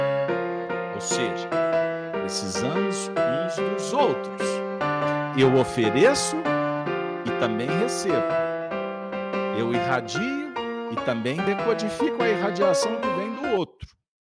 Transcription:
grand piano
Already playing: C#3 C#4 C#5
0.28 F3 F4 A#4
0.69 F3 F4 A#4
1.11 F3 F4 A#4
1.52 E3 E4 E5
1.72 E3 E4 E5
2.13 G3 G4 A#4
2.55 G3 G4 A#4
2.75 G3 G4 A#4
3.16 E3 E4 E5
3.57 G3 G4 C5
3.98 G3 G4 C5
4.40 G3 G4 C5
4.81 D3 D4 D5
5.01 D3 D4 D5
5.43 F3 F4 G#4
5.84 F3 F4 G#4
6.04 F3 F4 G#4
6.45 D3 D4 D5
6.86 F3 F4 G4
7.27 F3 F4 G4
7.68 F3 F4 G4
8.09 E3 E4 E5
8.30 E3 E4 E5
8.71 G3 G4 C5
9.12 G3 G4 C5
9.33 G3 G4 C5
9.74 F3 F4 F5
10.15 F4 F5 F6
10.56 A#3 A#4 A#5
10.97 C#4 C#5 C#6
11.38 G3 G4 G5
11.58 E3 E4 E5
11.99 A#3 A#4 A#5
12.20 F3 F4 F5
12.61 C#4 C#5 C#6
12.82 A#3 A#4 A#5
13.03 C4 C5 C6
13.43 F4 F5 F6

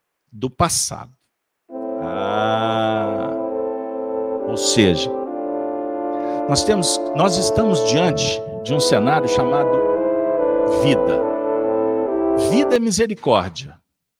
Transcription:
french horn
1.70 A2 C4 E4
2.15 B3
2.58 A3
3.05 C4
3.52 A4
4.40 D4 G4
4.83 C4
5.27 A2 D4 F4
7.01 A3
7.43 A4
8.69 G#2 B3 E4 B4
9.55 G#3
9.96 E4 C5
10.38 A2 D4 B4
10.80 C4
11.22 D4 A4
11.66 C4
12.07 C3 E4 G4
12.49 D4

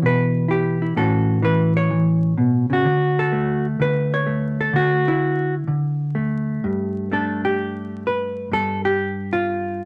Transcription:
hollow-body jazz guitar
Already playing: E3 E4 G4
0.02 B2 B4
0.48 E4 G4
0.82 E4
0.96 A2 E3 C#4 F#4 A4
1.42 E3 B4
1.77 C#5
1.90 E3
2.38 B2
2.70 C#3 F#4
2.85 D3
3.19 A4
3.32 A3
3.80 D3 B4
4.14 C#5
4.26 A3
4.61 A4
4.73 D3 F#4
5.08 E4
5.67 D3
6.15 A3
6.64 G2
7.11 A3 D4 A4
7.45 G4
8.07 B4
8.51 G2 A4
8.85 G4
9.33 F4

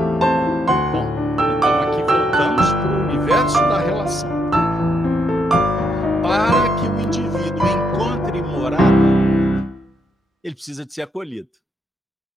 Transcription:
grand piano
Already playing: A1 E2 C4 G4 A4 B4 C5 E5 F5 G5 A5
0.00 A3
0.21 C4 C5 A5
0.47 E4
0.68 D2 F#5 C6
0.93 A2
1.17 D4
1.38 A4 G5 E6
1.62 D5 F#5 D6
1.87 A4
2.08 F#4 G5 E6
2.33 D4 A5 F#6
2.58 G1 G5 E6
2.84 D2
3.08 D4
3.31 B4 E5 C6
3.55 D5 F5 D6
3.82 B4
4.05 F4
4.30 D4
4.52 A1 A5 E6
4.79 E2
5.04 C4
5.29 A4
5.51 G#1 F5 D6
5.78 D#2
6.03 D#4
6.29 C5
6.48 G1 C6
6.53 E5
6.82 G2
7.08 E4
7.35 C5
7.60 G1 D5 B5
7.92 D2
8.24 F4
8.54 D4
8.78 C2 G2 E3 G3 C4 E4 C6

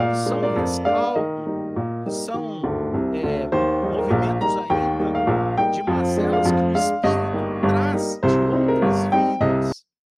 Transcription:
upright piano
Already playing: A#2 D5 F5
0.26 G#3 A#3 D4
0.43 A#4 D5
0.56 F2
0.85 G#3 A#3 D4 D5 F5
1.15 D#3 A#4 D#5
1.46 G3 A#3 D#4
1.76 A#2
2.05 G3 A#3 D#4
2.34 D#3
2.64 D2 D3
2.93 C2 C3
3.23 D2 D3
3.52 D#2 D#3 C5
3.82 G3 A#3 D#4
3.98 A#4
4.10 A#1 A#2
4.41 G3 A#3 D#4 A#5
4.70 D#2 D#3 G5
4.99 G3 A#3 D#4
5.15 F5
5.27 A#1 A#2
5.57 G3 A#3 D#4 G5
5.87 F2 F3
6.17 G#3 D4
6.33 F5
6.45 F2 F3
6.75 G#3 D4 F5
7.04 G1 G2 D#5
7.33 G3 A#3 D#4
7.63 G1 G2
7.93 G3 A#3 D#4
8.23 C2 C3 C5
8.52 G3 C4 D#4
8.68 A#4
8.82 G1 G2
9.12 G3 C4 D#4 G5
9.40 C2 C3 D#5

